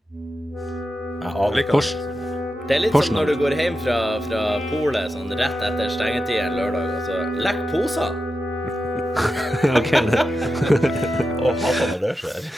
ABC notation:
X:1
M:3/4
L:1/16
Q:1/4=76
K:Em
V:1 name="Clarinet"
z2 B4 B4 B2 | A2 A4 A4 A2 | z2 B4 B4 B2- | B2 B4 B4 A2 |
B6 e2 d4 |]
V:2 name="Alto saxophone"
z2 G4 G4 G2 | F2 F4 F4 F2 | z2 G4 G4 G2- | G2 G4 G4 G2 |
E12 |]
V:3 name="Tenor saxophone"
z2 B,4 B,4 B,2 | C2 C4 C4 C2 | z2 B,4 B,4 B,2- | B,2 B,4 B,4 B,2 |
B,, E, G, E, B,, E, G, E, B,, E, G, E, |]
V:4 name="Bass clarinet" clef=bass
E,,4 E,,4 E,,4 | E,,4 E,,4 E,,4 | E,,4 E,,4 E,,4 | E,,4 E,,4 E,,4 |
E,,12 |]